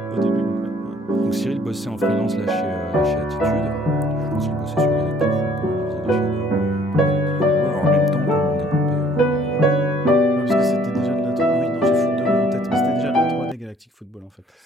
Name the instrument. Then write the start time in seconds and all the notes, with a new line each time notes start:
upright piano
Already playing: A2 E4 G4 C#5
0.17 G3 A3 C#4
1.08 G3 A3 C#4
2.01 G3 A3 C#4 B4 E5
2.47 C#5 F#5
2.94 D2 F#4 D5
3.40 A2 B4 E5
3.86 D3
4.31 A2
4.77 D3 F#4 D5
5.20 A2 C#5
5.63 F#3
6.05 A2 F#4 B4
6.51 G2
6.94 D3
6.98 C#5
7.40 F#3 D5
7.83 D3 D5
8.27 F#3 F#4 A4
8.72 D3
9.16 B3 B4
9.59 D3 C#5
10.05 B2 G4 D5
10.49 G3 E5
10.95 B2
11.38 E3 E5
11.82 B2 G4 D5
12.25 G3 E5
12.72 B2 F#5
13.15 E3 G5